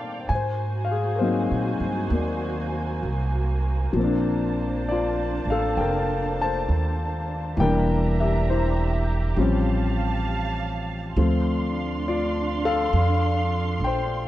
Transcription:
Already playing: A#2 G3 A#3 C4 D4 D#4 A4 A#4 C5 D5 F5 G5 A5
0.29 G#2 A#3 F#4 C5 G#5
0.35 C5
0.85 F5
0.91 G#4
1.16 A#4 C5
1.21 F#3 A#3 C4 D#4
1.51 A#2
1.80 G2
2.10 D#2 A#3
2.15 D5
3.03 C2
3.93 A#1 F3 A#3 D4 A5
3.98 C4 C5
4.04 D4
4.89 F4 D5
5.45 A1
5.50 A4 F5
5.77 F1 A#4 G5
6.42 C5 A5
6.69 D#2
7.57 E1 E3 G3 A#3 D4 G4 E5 G5 A#5
7.61 D4 A#4
8.20 G4 E5
8.50 E4 C5
9.36 A1 F3 G3 C4 C#4 F5 A5
11.16 D2 F3 A3 C4 D4 F4 F5 C6
12.08 F4 D5
12.65 A4 F5
12.93 F2
13.79 A#1
13.84 C5 G5

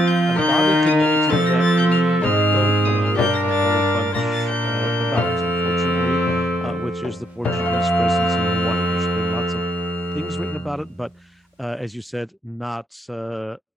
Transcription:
Already playing: F3 A3 C4 F4 C5
0.07 G6
0.35 D#3 A#3 D#4 A#4 D#5 G6, frame drum
0.70 frame drum
0.86 D#6
1.00 F6, frame drum
1.27 F3 A3 F4 A4 C5 A6
1.31 C4, frame drum
1.46 A#6
1.61 A6
1.78 G6
1.91 F6
2.21 G#2 G#3 C4 D#4 G#4 C5 F6
2.25 frame drum
2.56 frame drum
2.85 D#6, frame drum
3.04 F6
3.15 G2 A#3 D4 G4 A#4 D5 G6, frame drum
3.35 A#6
3.49 A6
4.12 A#2 A#3 D4 F4 A#4 D5 A#6, frame drum
4.32 A6
4.48 G6, frame drum
4.83 frame drum
5.15 F2 A3 C4 F4 A#4 C5 F6, frame drum
5.21 A4
6.27 frame drum
6.65 frame drum
7.05 frame drum
7.44 F2 C4 A#4 F6, frame drum
7.49 F3 A4
7.59 A3
7.66 F4
7.73 C5
7.80 F5

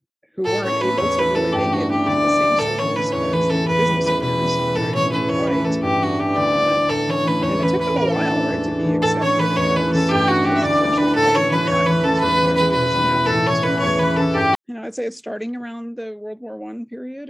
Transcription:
0.44 A2 E3 A4
0.64 A3 C#4 E4 C#5
0.81 A3 C#4 E4 B4
0.98 E2 C#5
1.19 A3 C#4 E4 B4
1.35 A3 C#4 E4 A4
1.52 G2 G4
1.71 G3 B3 D4 F#4
1.89 G3 B3 D4 G4
2.06 D2 D5
2.25 G3 B3 D4
2.43 G3 B3 D4
2.59 A2 A4
2.79 E3 A3 C#4 C#5
2.96 E3 A3 C#4 B4
3.12 E2 C#5
3.33 E3 A3 C#4 B4
3.50 E3 A3 C#4 A4
3.68 E2 B4
3.88 E3 G3 B3
4.05 E3 G3 B3 B4
4.21 B2 B4
4.41 E3 G3 B3
4.58 E3 G3 B3
4.75 A2 E3 A4
4.94 E3 A3 C#4 C#5
5.12 E3 A3 C#4 B4
5.28 E2 C#5
5.43 C#5
5.47 E3 A3 C#4 B4
5.64 E3 A3 C#4 A4
5.82 G2 G4
6.02 G3 B3 D4 F#4
6.18 G3 B3 D4 G4
6.35 D2 D5
6.55 G3 B3 D4
6.72 G3 B3 D4
6.89 A2 A4
7.08 E3 A3 C#4 C#5
7.24 E3 A3 C#4 B4
7.41 E2 C#5
7.62 E3 A3 C#4 B4
7.79 E3 A3 C#4 B4
7.96 A2 A4
8.16 E3 A3 D4
8.33 E3 A3 D4
8.50 E2
8.68 E3 A3 D4
8.84 E3 A3
8.89 D4
9.02 A2 E3 A4
9.20 E3 A3 C#4 C#5
9.39 E3 A3 C#4 B4
9.56 E2 C#5
9.76 E3 A3 C#4 B4
9.93 E3 A3 C#4 A4
10.09 G2 G4
10.28 G3 B3 D4 F#4
10.45 G3 B3 D4 G4
10.56 E5
10.62 D2 D5
10.83 G3 B3 D4
10.97 G3 B3 D4 B4
11.15 A2 A4
11.35 E3 A3 C#4 C#5
11.51 E3 A3 C#4 B4
11.67 E2 C#5
11.86 E3 A3 C#4 B4
12.03 E3 A3 C#4 A4
12.19 E2 B4
12.42 E3 G3 B3
12.55 E3 G3 B4
12.60 B3
12.71 B2 B4
12.94 E3 G3 B3
13.12 E3 G3 B3
13.26 A2 E3 A4
13.30 A2
13.47 E3 A3 C#4 C#5
13.63 E3 A3 B4
13.68 C#4
13.79 C#5
13.83 E2
13.99 E3 A3 C#4 B4
14.17 E3 A3 C#4 A4
14.33 G2 G4
14.51 G4

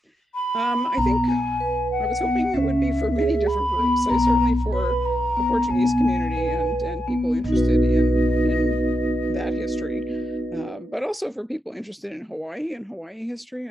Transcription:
0.34 B5
0.97 B1 B3 A#5
1.28 G#5
1.60 B4
1.91 F#5
2.23 B3
2.54 C#2 C#4 E5
3.16 G#4
3.47 B5
3.79 B3
4.09 B1 B3 A#5
4.73 B4 B5
5.05 A#5
5.37 B3
5.70 B1 B3 G#5
6.37 B4
7.08 B3
7.44 B1 B3 D#5
7.48 D#4
7.52 F#4 B4

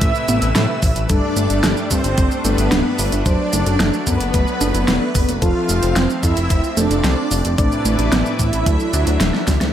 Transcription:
Already playing: A2 C3 E3 A3 C4 E4 B4 E5 E6
0.01 A1 A3, kick, closed hi-hat, shaker
0.15 shaker
0.28 A1 B3, closed hi-hat, shaker
0.42 A1, closed hi-hat, shaker
0.55 A2, snare, closed hi-hat, shaker
0.82 A1 E3, kick, open hi-hat, shaker
0.96 A1, closed hi-hat, shaker
1.09 G1 G2 G3 D4 A4 D5, kick, closed hi-hat, shaker
1.37 G1 A3, closed hi-hat, shaker
1.50 G1 G2 G3 D4 A4, closed hi-hat, shaker
1.64 G1 D4, snare, closed hi-hat, shaker
1.77 shaker
1.90 G2 C4 C5, kick, closed hi-hat, shaker
2.04 G1, closed hi-hat, shaker
2.18 G1 G3, kick, closed hi-hat, shaker
2.31 shaker
2.45 G1 G2 G3 A3 B3 D4 A4 B4, closed hi-hat, shaker
2.58 G1, closed hi-hat, shaker
2.72 D1 D4, snare, closed hi-hat, shaker
2.99 G1 G3, open hi-hat, shaker
3.12 G1, closed hi-hat, shaker
3.26 F#1 F#3 D4 C5 D5, kick, closed hi-hat, shaker
3.53 F#1 A3, closed hi-hat, shaker
3.66 F#1 F#3 D4 A4, closed hi-hat, shaker
3.80 F#1 D4, snare, closed hi-hat, shaker
3.93 shaker
4.07 F#2 F#3 B3 B4, kick, closed hi-hat, shaker
4.20 F#1, closed hi-hat, shaker
4.34 F#1 A3, kick, closed hi-hat, shaker
4.47 shaker
4.61 F#1 D4, closed hi-hat, shaker
4.74 F#1, closed hi-hat, shaker
4.88 E1, snare, closed hi-hat, shaker
5.15 F#1 F#3, kick, open hi-hat, shaker
5.29 F#1, closed hi-hat, shaker
5.42 F1 F3 C4 F4 A4 F5, kick, closed hi-hat, shaker
5.69 F1 A3, closed hi-hat, shaker
5.83 F1 F3 C4 C5, closed hi-hat, shaker
5.96 F1 C4, snare, closed hi-hat, shaker
6.10 shaker
6.23 F2 E4 E5, kick, closed hi-hat, shaker
6.37 F1, closed hi-hat, shaker
6.50 F1 F3, kick, closed hi-hat, shaker
6.64 shaker
6.77 F1 F3 A3 C4 D4 A4 D5, closed hi-hat, shaker
6.91 F1, closed hi-hat, shaker
7.04 C2 C4, snare, closed hi-hat, shaker
7.31 F1 F3, open hi-hat, shaker
7.45 F1, closed hi-hat, shaker
7.58 A1 A2 C3 E3 A3 C4 D4 E4 B4 D5, kick, closed hi-hat, shaker
7.72 shaker
7.85 A1 A3, closed hi-hat, shaker
7.99 A1 A2 A3 C4 B4, closed hi-hat, shaker
8.12 A1 B3, snare, closed hi-hat, shaker
8.26 shaker
8.39 A2 E3 E4 E5, kick, closed hi-hat, shaker
8.53 A1, closed hi-hat, shaker
8.66 D2 F#3 A3 D4 A4, kick, closed hi-hat, shaker
8.80 shaker
8.93 D2 D4, closed hi-hat, shaker
9.07 D2, closed hi-hat, shaker
9.21 D1, snare, closed hi-hat, shaker
9.34 snare
9.47 D2 F#3, kick, snare, open hi-hat, shaker
9.61 D2, snare, closed hi-hat, shaker

